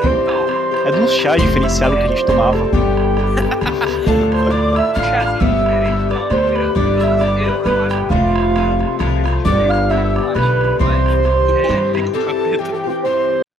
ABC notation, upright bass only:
X:1
M:3/4
L:1/8
Q:"Swing" 1/4=134
K:C
V:1 name="Upright bass" clef=bass
z6 | F,,,4 F,,,2 | G,,,4 _D,,2 | D,,4 A,,,2 |
G,,,4 D,,2 | G,,,4 G,,,2 | F,,,4 C,,2 | G,,,4 B,,,2 |
C,,4 G,,2 | z6 |]